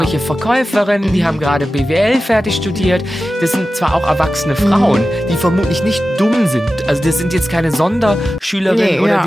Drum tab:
HH |xxxxx-xxxxxxxxox|x-xxx-xxx-xxxxox|xxxxx-xxxxxxx-ox|
SD |----o--o-o--o---|----o--o----o---|----o--o----o---|
BD |o-----o---o-----|o-----o-o-o-----|o-----o---o----o|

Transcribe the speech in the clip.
irgendwelche Verkäuferinnen, die haben gerade BWL fertig studiert. Das sind zwar auch erwachsene Frauen, die vermutlich nicht dumm sind. Also das sind jetzt keine Sonderschülerinnen Nee, oder ja.